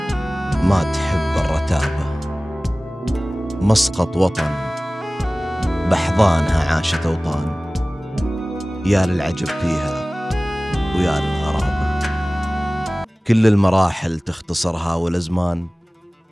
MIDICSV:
0, 0, Header, 1, 6, 480
1, 0, Start_track
1, 0, Tempo, 851064
1, 297, Time_signature, 6, 3, 24, 8
1, 7357, End_track
2, 0, Start_track
2, 0, Title_t, "Analog synth pad"
2, 0, Program_c, 0, 89
2, 0, Note_on_c, 0, 71, 75
2, 0, Note_on_c, 0, 81, 76
2, 0, Note_on_c, 0, 87, 85
2, 275, Note_off_c, 0, 81, 0
2, 282, Note_off_c, 0, 71, 0
2, 283, Note_off_c, 0, 87, 0
2, 292, Note_on_c, 0, 67, 73
2, 295, Note_on_c, 0, 84, 81
2, 296, Note_on_c, 0, 76, 77
2, 1720, Note_off_c, 0, 67, 0
2, 1721, Note_off_c, 0, 84, 0
2, 1737, Note_on_c, 0, 69, 82
2, 1739, Note_on_c, 0, 85, 88
2, 3154, Note_off_c, 0, 76, 0
2, 3163, Note_off_c, 0, 85, 0
2, 3180, Note_on_c, 0, 86, 95
2, 3182, Note_on_c, 0, 78, 76
2, 4594, Note_off_c, 0, 69, 0
2, 4604, Note_off_c, 0, 86, 0
2, 4605, Note_off_c, 0, 78, 0
2, 4611, Note_on_c, 0, 87, 86
2, 4612, Note_on_c, 0, 71, 80
2, 4612, Note_on_c, 0, 78, 80
2, 6039, Note_off_c, 0, 87, 0
2, 6040, Note_off_c, 0, 71, 0
2, 6040, Note_off_c, 0, 78, 0
2, 6048, Note_on_c, 0, 84, 87
2, 6049, Note_on_c, 0, 76, 74
2, 6051, Note_on_c, 0, 55, 84
2, 7357, Note_off_c, 0, 55, 0
2, 7357, Note_off_c, 0, 76, 0
2, 7357, Note_off_c, 0, 84, 0
2, 7357, End_track
3, 0, Start_track
3, 0, Title_t, "Tenor saxophone"
3, 0, Program_c, 1, 66
3, 0, Note_on_c, 1, 68, 87
3, 73, Note_on_c, 1, 66, 85
3, 81, Note_off_c, 1, 68, 0
3, 310, Note_on_c, 1, 64, 109
3, 319, Note_off_c, 1, 66, 0
3, 1263, Note_off_c, 1, 64, 0
3, 2474, Note_on_c, 1, 64, 98
3, 2830, Note_on_c, 1, 68, 85
3, 2839, Note_off_c, 1, 64, 0
3, 2956, Note_on_c, 1, 66, 93
3, 2964, Note_off_c, 1, 68, 0
3, 3198, Note_on_c, 1, 64, 102
3, 3207, Note_off_c, 1, 66, 0
3, 4147, Note_off_c, 1, 64, 0
3, 5353, Note_on_c, 1, 63, 89
3, 5712, Note_on_c, 1, 66, 84
3, 5721, Note_off_c, 1, 63, 0
3, 5824, Note_on_c, 1, 68, 97
3, 5832, Note_off_c, 1, 66, 0
3, 6063, Note_on_c, 1, 67, 103
3, 6071, Note_off_c, 1, 68, 0
3, 6540, Note_off_c, 1, 67, 0
3, 6549, Note_on_c, 1, 66, 91
3, 7262, Note_on_c, 1, 64, 85
3, 7271, Note_off_c, 1, 66, 0
3, 7357, Note_off_c, 1, 64, 0
3, 7357, End_track
4, 0, Start_track
4, 0, Title_t, "Tine electric piano"
4, 0, Program_c, 2, 4
4, 0, Control_c, 2, 64, 127
4, 0, Note_on_c, 2, 49, 79
4, 0, Note_on_c, 2, 54, 86
4, 0, Note_on_c, 2, 56, 71
4, 0, Note_on_c, 2, 59, 71
4, 0, Note_on_c, 2, 63, 67
4, 263, Note_off_c, 2, 49, 0
4, 271, Note_off_c, 2, 56, 0
4, 271, Note_on_c, 2, 50, 64
4, 278, Note_off_c, 2, 59, 0
4, 287, Note_off_c, 2, 63, 0
4, 288, Note_on_c, 2, 57, 62
4, 294, Note_off_c, 2, 54, 0
4, 304, Control_c, 2, 64, 0
4, 304, Note_on_c, 2, 60, 58
4, 320, Note_on_c, 2, 64, 59
4, 334, Note_on_c, 2, 66, 61
4, 352, Note_off_c, 2, 66, 0
4, 373, Note_on_c, 2, 67, 66
4, 404, Control_c, 2, 64, 127
4, 1701, Note_off_c, 2, 50, 0
4, 1707, Note_on_c, 2, 47, 76
4, 1710, Note_off_c, 2, 57, 0
4, 1718, Note_off_c, 2, 60, 0
4, 1724, Note_on_c, 2, 59, 70
4, 1725, Note_off_c, 2, 64, 0
4, 1741, Note_on_c, 2, 61, 69
4, 1745, Control_c, 2, 64, 0
4, 1752, Note_off_c, 2, 67, 0
4, 1755, Note_on_c, 2, 64, 66
4, 1773, Note_on_c, 2, 69, 87
4, 1838, Control_c, 2, 64, 127
4, 3139, Note_off_c, 2, 47, 0
4, 3147, Note_off_c, 2, 59, 0
4, 3155, Note_on_c, 2, 52, 58
4, 3156, Note_off_c, 2, 61, 0
4, 3163, Note_off_c, 2, 64, 0
4, 3168, Note_on_c, 2, 59, 54
4, 3172, Note_off_c, 2, 69, 0
4, 3184, Control_c, 2, 64, 0
4, 3188, Note_on_c, 2, 62, 58
4, 3201, Note_on_c, 2, 66, 58
4, 3218, Note_on_c, 2, 68, 54
4, 3234, Note_off_c, 2, 68, 0
4, 3253, Note_on_c, 2, 69, 63
4, 3292, Control_c, 2, 64, 127
4, 4583, Note_off_c, 2, 52, 0
4, 4588, Note_on_c, 2, 49, 78
4, 4590, Note_off_c, 2, 59, 0
4, 4600, Note_off_c, 2, 62, 0
4, 4603, Note_on_c, 2, 56, 71
4, 4606, Note_off_c, 2, 66, 0
4, 4622, Note_on_c, 2, 59, 73
4, 4624, Control_c, 2, 64, 0
4, 4632, Note_off_c, 2, 69, 0
4, 4635, Note_on_c, 2, 63, 72
4, 4652, Note_on_c, 2, 66, 81
4, 4735, Control_c, 2, 64, 127
4, 6020, Note_off_c, 2, 49, 0
4, 6027, Note_off_c, 2, 56, 0
4, 6031, Note_on_c, 2, 50, 68
4, 6037, Note_off_c, 2, 59, 0
4, 6043, Note_off_c, 2, 63, 0
4, 6046, Note_on_c, 2, 57, 59
4, 6052, Note_off_c, 2, 66, 0
4, 6062, Note_on_c, 2, 60, 62
4, 6063, Control_c, 2, 64, 0
4, 6078, Note_on_c, 2, 64, 53
4, 6095, Note_on_c, 2, 55, 71
4, 6158, Control_c, 2, 64, 127
4, 7024, Note_on_c, 2, 78, 72
4, 7244, Note_off_c, 2, 78, 0
4, 7263, Note_on_c, 2, 79, 76
4, 7357, Note_off_c, 2, 50, 0
4, 7357, Note_off_c, 2, 55, 0
4, 7357, Note_off_c, 2, 57, 0
4, 7357, Note_off_c, 2, 60, 0
4, 7357, Note_off_c, 2, 64, 0
4, 7357, Note_off_c, 2, 79, 0
4, 7357, End_track
5, 0, Start_track
5, 0, Title_t, "Analog synth bass"
5, 0, Program_c, 3, 38
5, 53, Note_on_c, 3, 37, 95
5, 272, Note_off_c, 3, 37, 0
5, 297, Note_on_c, 3, 38, 127
5, 1474, Note_off_c, 3, 38, 0
5, 1493, Note_on_c, 3, 34, 96
5, 1712, Note_off_c, 3, 34, 0
5, 1737, Note_on_c, 3, 35, 115
5, 2194, Note_off_c, 3, 35, 0
5, 2933, Note_on_c, 3, 39, 91
5, 3152, Note_off_c, 3, 39, 0
5, 3176, Note_on_c, 3, 40, 116
5, 4354, Note_off_c, 3, 40, 0
5, 4374, Note_on_c, 3, 36, 97
5, 4593, Note_off_c, 3, 36, 0
5, 4617, Note_on_c, 3, 37, 108
5, 5074, Note_off_c, 3, 37, 0
5, 5814, Note_on_c, 3, 37, 96
5, 6033, Note_off_c, 3, 37, 0
5, 6057, Note_on_c, 3, 38, 115
5, 7234, Note_off_c, 3, 38, 0
5, 7257, Note_on_c, 3, 30, 98
5, 7357, Note_off_c, 3, 30, 0
5, 7357, End_track
6, 0, Start_track
6, 0, Title_t, "Drums"
6, 51, Note_on_c, 9, 36, 86
6, 53, Note_on_c, 9, 42, 68
6, 108, Note_off_c, 9, 36, 0
6, 110, Note_off_c, 9, 42, 0
6, 294, Note_on_c, 9, 36, 102
6, 295, Note_on_c, 9, 42, 72
6, 351, Note_off_c, 9, 36, 0
6, 351, Note_off_c, 9, 42, 0
6, 535, Note_on_c, 9, 42, 49
6, 591, Note_off_c, 9, 42, 0
6, 777, Note_on_c, 9, 36, 89
6, 778, Note_on_c, 9, 42, 67
6, 833, Note_off_c, 9, 36, 0
6, 835, Note_off_c, 9, 42, 0
6, 1014, Note_on_c, 9, 42, 77
6, 1029, Note_on_c, 9, 39, 105
6, 1071, Note_off_c, 9, 42, 0
6, 1086, Note_off_c, 9, 39, 0
6, 1253, Note_on_c, 9, 42, 47
6, 1309, Note_off_c, 9, 42, 0
6, 1492, Note_on_c, 9, 36, 82
6, 1496, Note_on_c, 9, 42, 69
6, 1548, Note_off_c, 9, 36, 0
6, 1552, Note_off_c, 9, 42, 0
6, 1735, Note_on_c, 9, 36, 100
6, 1737, Note_on_c, 9, 42, 67
6, 1791, Note_off_c, 9, 36, 0
6, 1793, Note_off_c, 9, 42, 0
6, 1975, Note_on_c, 9, 42, 48
6, 2031, Note_off_c, 9, 42, 0
6, 2219, Note_on_c, 9, 42, 72
6, 2276, Note_off_c, 9, 42, 0
6, 2454, Note_on_c, 9, 42, 76
6, 2469, Note_on_c, 9, 39, 97
6, 2510, Note_off_c, 9, 42, 0
6, 2525, Note_off_c, 9, 39, 0
6, 2691, Note_on_c, 9, 42, 44
6, 2747, Note_off_c, 9, 42, 0
6, 2931, Note_on_c, 9, 36, 79
6, 2935, Note_on_c, 9, 42, 62
6, 2987, Note_off_c, 9, 36, 0
6, 2991, Note_off_c, 9, 42, 0
6, 3174, Note_on_c, 9, 36, 111
6, 3174, Note_on_c, 9, 42, 77
6, 3230, Note_off_c, 9, 36, 0
6, 3230, Note_off_c, 9, 42, 0
6, 3413, Note_on_c, 9, 42, 47
6, 3469, Note_off_c, 9, 42, 0
6, 3656, Note_on_c, 9, 36, 98
6, 3658, Note_on_c, 9, 42, 68
6, 3712, Note_off_c, 9, 36, 0
6, 3715, Note_off_c, 9, 42, 0
6, 3893, Note_on_c, 9, 42, 77
6, 3908, Note_on_c, 9, 39, 104
6, 3950, Note_off_c, 9, 42, 0
6, 3964, Note_off_c, 9, 39, 0
6, 4130, Note_on_c, 9, 42, 45
6, 4186, Note_off_c, 9, 42, 0
6, 4372, Note_on_c, 9, 36, 84
6, 4375, Note_on_c, 9, 42, 64
6, 4428, Note_off_c, 9, 36, 0
6, 4431, Note_off_c, 9, 42, 0
6, 4613, Note_on_c, 9, 36, 97
6, 4613, Note_on_c, 9, 42, 71
6, 4670, Note_off_c, 9, 36, 0
6, 4670, Note_off_c, 9, 42, 0
6, 4852, Note_on_c, 9, 42, 45
6, 4909, Note_off_c, 9, 42, 0
6, 5098, Note_on_c, 9, 42, 72
6, 5154, Note_off_c, 9, 42, 0
6, 5334, Note_on_c, 9, 42, 76
6, 5349, Note_on_c, 9, 39, 102
6, 5390, Note_off_c, 9, 42, 0
6, 5405, Note_off_c, 9, 39, 0
6, 5572, Note_on_c, 9, 42, 44
6, 5629, Note_off_c, 9, 42, 0
6, 5812, Note_on_c, 9, 36, 87
6, 5816, Note_on_c, 9, 42, 73
6, 5868, Note_off_c, 9, 36, 0
6, 5872, Note_off_c, 9, 42, 0
6, 6054, Note_on_c, 9, 36, 107
6, 6055, Note_on_c, 9, 42, 71
6, 6111, Note_off_c, 9, 36, 0
6, 6111, Note_off_c, 9, 42, 0
6, 6294, Note_on_c, 9, 42, 45
6, 6350, Note_off_c, 9, 42, 0
6, 6536, Note_on_c, 9, 36, 83
6, 6540, Note_on_c, 9, 42, 76
6, 6593, Note_off_c, 9, 36, 0
6, 6596, Note_off_c, 9, 42, 0
6, 6773, Note_on_c, 9, 42, 74
6, 6788, Note_on_c, 9, 39, 92
6, 6829, Note_off_c, 9, 42, 0
6, 6844, Note_off_c, 9, 39, 0
6, 7012, Note_on_c, 9, 42, 42
6, 7068, Note_off_c, 9, 42, 0
6, 7253, Note_on_c, 9, 42, 63
6, 7309, Note_off_c, 9, 42, 0
6, 7357, End_track
0, 0, End_of_file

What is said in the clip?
ما تحب الرتابة. مسقط وطن بحضانها عاشت أوطان يا للعجب فيها ويا للغرابة كل المراحل تختصرها والأزمان